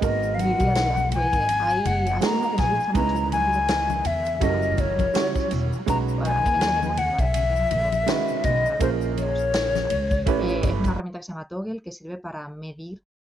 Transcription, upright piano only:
0.00 1.06 G#3 medium
0.00 0.10 A#3 soft
0.00 1.06 D#4 medium
0.00 1.07 F#4 medium
0.00 1.07 A#4 medium
0.00 0.22 B4 soft
0.00 0.22 D#5 medium
0.08 1.09 B3 medium
2.21 2.75 G#3 medium
2.21 2.75 B3 medium
2.21 2.76 D#4 medium
2.21 2.76 F#4 medium
2.21 2.76 G#4 medium
2.94 3.99 G#3 medium
2.94 3.99 C#4 medium
2.94 3.99 D#4 medium
2.94 3.99 E4 medium
2.94 4.00 B4 medium
4.40 5.02 G3 medium
4.40 5.02 C#4 medium
4.40 5.02 E4 medium
4.40 5.02 F#4 medium
4.40 4.50 A4 medium
4.49 5.06 A#4 medium
5.13 5.68 G3 medium
5.13 5.68 C#4 medium
5.13 5.68 E4 medium
5.13 5.69 F#4 medium
5.13 5.69 C#5 medium
5.86 6.91 G#3 medium
5.86 6.91 C#4 medium
5.86 6.92 D#4 medium
5.86 6.92 F#4 medium
5.86 6.92 B4 medium
8.06 8.61 D#3 medium
8.06 8.61 G#3 medium
8.06 8.61 C#4 medium
8.06 8.62 F#4 medium
8.06 8.62 B4 medium
8.79 9.84 A#3 medium
8.79 9.84 C#4 medium
8.79 9.85 F4 medium
8.79 9.85 G#4 medium
8.79 9.85 A#4 medium
10.26 10.87 A3 medium
10.26 10.87 C#4 medium
10.26 10.88 E4 medium
10.26 10.88 G4 medium
10.26 10.88 B4 loud

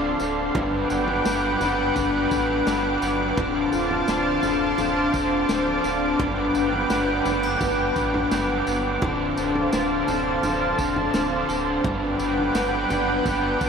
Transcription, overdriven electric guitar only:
0.00 0.20 D3 medium
0.00 0.20 F3 medium
0.00 0.20 C4 medium
0.00 0.20 D4 medium
0.00 0.18 A4 loud
0.19 0.56 C4 soft
0.19 0.55 D4 medium
0.19 0.55 A4 medium
0.55 0.90 G2 medium
0.55 0.91 D3 medium
0.55 0.91 F#3 medium
0.55 0.91 B3 medium
0.55 0.90 D4 medium
0.55 0.88 B4 medium
0.89 1.25 F#3 medium
0.89 1.25 B3 medium
0.89 1.26 D4 medium
0.89 1.25 B4 medium
1.25 1.61 G2 medium
1.25 1.61 D3 medium
1.25 1.61 F#3 medium
1.25 1.61 B3 medium
1.25 1.60 D4 loud
1.25 1.59 B4 loud
1.60 1.94 F#3 soft
1.60 1.95 B3 medium
1.60 1.96 D4 medium
1.60 1.96 B4 medium
1.95 2.31 F#3 medium
1.95 2.32 B3 medium
1.95 2.30 D4 medium
1.95 2.29 B4 medium
2.30 2.66 F#3 medium
2.30 2.66 B3 medium
2.30 2.67 D4 medium
2.30 2.66 B4 medium
2.66 3.02 G2 medium
2.66 3.02 D3 medium
2.66 3.02 F#3 medium
2.66 3.03 B3 loud
2.66 3.02 D4 loud
2.66 3.00 B4 medium
3.01 3.37 F#3 soft
3.01 3.38 B3 medium
3.01 3.37 D4 medium
3.01 3.37 B4 medium
3.37 3.72 D3 medium
3.37 3.73 F3 medium
3.37 3.73 C4 medium
3.37 3.73 D4 loud
3.37 3.70 A4 medium
3.72 4.07 C4 medium
3.72 4.08 D4 medium
3.72 4.08 A4 medium
4.07 4.43 D3 medium
4.07 4.43 F3 medium
4.07 4.44 C4 loud
4.07 4.43 D4 loud
4.07 4.41 A4 loud
4.42 4.77 C4 soft
4.42 4.79 D4 medium
4.42 4.78 A4 medium
4.77 5.13 F3 medium
4.77 5.14 C4 medium
4.77 5.13 D4 medium
4.77 5.11 A4 medium
5.13 5.49 C4 medium
5.13 5.49 D4 medium
5.13 5.49 A4 medium
5.48 5.84 D3 medium
5.48 5.84 F3 medium
5.48 5.85 C4 loud
5.48 5.84 D4 medium
5.48 5.82 A4 loud
5.83 6.20 C4 soft
5.83 6.20 D4 medium
5.83 6.19 A4 medium
6.19 6.55 G2 medium
6.19 6.55 D3 medium
6.19 6.55 F#3 loud
6.19 6.55 B3 medium
6.19 6.54 D4 medium
6.19 6.53 B4 loud
6.54 6.90 F#3 soft
6.54 6.90 B3 medium
6.54 6.90 D4 medium
6.54 6.90 B4 medium
6.90 7.25 G2 medium
6.90 7.26 D3 loud
6.90 7.26 F#3 loud
6.90 7.26 B3 medium
6.90 7.25 D4 loud
6.90 7.24 B4 loud
7.25 7.59 F#3 soft
7.25 7.61 B3 medium
7.25 7.61 D4 medium
7.25 7.61 B4 medium
7.60 7.96 F#3 medium
7.60 7.97 B3 medium
7.60 7.96 D4 medium
7.60 7.94 B4 medium
7.96 8.31 F#3 medium
7.96 8.32 B3 medium
7.96 8.32 D4 medium
7.96 8.31 B4 medium
8.31 8.67 G2 medium
8.31 8.67 D3 medium
8.31 8.67 F#3 medium
8.31 8.68 B3 loud
8.31 8.66 D4 medium
8.31 8.65 B4 loud
8.66 9.02 F#3 soft
8.66 9.03 B3 medium
8.66 9.03 D4 medium
8.66 9.02 B4 medium
9.02 9.37 D3 medium
9.02 9.38 F3 medium
9.02 9.38 C4 medium
9.02 9.37 D4 loud
9.02 9.36 A4 loud
9.37 9.72 C4 medium
9.37 9.73 D4 medium
9.37 9.72 A4 medium
9.72 10.08 D3 medium
9.72 10.08 F3 loud
9.72 10.08 C4 loud
9.72 10.08 D4 loud
9.72 10.06 A4 loud
10.07 10.43 C4 medium
10.07 10.44 D4 soft
10.07 10.43 A4 medium
10.43 10.78 F3 medium
10.43 10.79 C4 medium
10.43 10.79 D4 medium
10.43 10.77 A4 medium
10.78 11.14 C4 medium
10.78 11.14 D4 medium
10.78 11.14 A4 medium
11.14 11.49 D3 medium
11.14 11.49 F3 loud
11.14 11.50 C4 loud
11.14 11.49 D4 medium
11.14 11.47 A4 medium
11.49 11.85 C4 medium
11.49 11.85 D4 soft
11.49 11.84 A4 medium
11.84 12.20 G2 medium
11.84 12.20 D3 medium
11.84 12.20 F#3 medium
11.84 12.20 B3 medium
11.84 12.19 D4 medium
11.84 12.18 B4 loud
12.19 12.54 F#3 medium
12.19 12.55 B3 medium
12.19 12.55 D4 medium
12.19 12.55 B4 medium
12.54 12.90 G2 loud
12.54 12.91 D3 loud
12.54 12.91 F#3 medium
12.54 12.91 B3 loud
12.54 12.90 D4 loud
12.54 12.89 B4 loud
12.90 13.23 F#3 medium
12.90 13.25 B3 soft
12.90 13.26 D4 medium
12.90 13.25 B4 medium
13.25 13.61 F#3 medium
13.25 13.61 B3 medium
13.25 13.60 D4 medium
13.25 13.59 B4 medium
13.60 13.68 F#3 medium
13.60 13.68 B3 medium
13.60 13.68 D4 medium
13.60 13.68 B4 medium

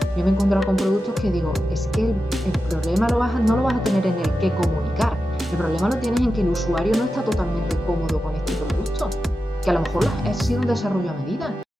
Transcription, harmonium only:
0.00 3.06 B2 medium
0.00 8.82 D3 medium
0.00 6.13 E3 medium
0.00 8.82 D4 medium
0.00 3.05 G4 medium
3.09 6.14 A3 medium
3.09 6.14 F#4 medium
6.17 8.84 F3 medium
6.17 8.83 A3 medium
6.17 11.63 G4 medium
8.86 11.63 E3 medium
8.86 11.63 G3 medium
8.86 11.63 B3 medium
8.86 11.63 D4 medium

